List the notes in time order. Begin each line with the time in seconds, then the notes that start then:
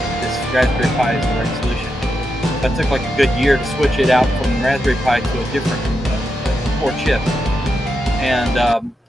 Already playing: D2 A2 D3 A3 F4
0.02 D1 F5
0.22 D1, ride
0.42 D1 D5, ride
0.61 D1 D2 A2 D3 A3 F4 G5, kick, ride
0.81 D1 F5, snare, ride
1.02 C2, ride
1.23 A1, kick, ride
1.42 D2 A2 D3 A3 F4, snare
1.61 D1 D2 A2 D3, kick, crash
1.83 crash
2.02 A1 A2 E3 A3 G5, kick, crash
2.23 crash
2.43 A5, snare, crash
2.62 D1 D2 A2, kick, crash
2.82 D1 D2 A2 D3 G5, kick, crash
3.03 F5, crash
3.22 A#1 A#2 F3 A#3, kick, crash
3.42 D2 D3 A3 D4, kick, crash
3.63 G5, crash
3.83 D1 D2 A2 D3 D5, kick, crash
4.03 snare, crash
4.23 G1 G2 D3 G3, kick, crash
4.44 C2 C3 G3 C4 C5, kick, crash
4.64 crash
4.84 D1 D2 A2 D3, kick, crash
5.05 crash
5.24 A1 A2 E3 A3, kick, crash
5.45 crash
5.65 snare, crash
5.85 D1 D2 A2, kick, crash
6.04 D1 D2 A2 D3, kick, crash
6.26 crash
6.45 A#1 A#2 F3 A#3, kick, crash
6.65 D2 D3 A3 D4, kick, crash
6.86 G5, crash
7.05 D1 D2 A2 D3, kick, crash
7.26 A5, snare, crash
7.46 G1 G2 D3 G3, kick, crash
7.66 C2 C3 G3 C4 G5, kick, crash
7.86 F5, crash
8.06 D1 D2 A2 D3, kick, crash
8.26 crash
8.46 A1 A2 E3 A3 G5, kick, crash
8.67 D5, crash